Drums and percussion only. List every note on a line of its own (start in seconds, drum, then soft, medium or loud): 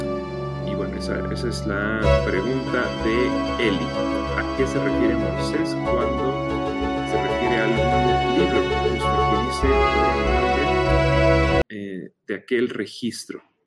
2.03 taiko soft
2.99 taiko soft
5.86 taiko soft
6.81 taiko soft
9.63 taiko medium
10.25 taiko medium
10.88 taiko medium
11.51 taiko medium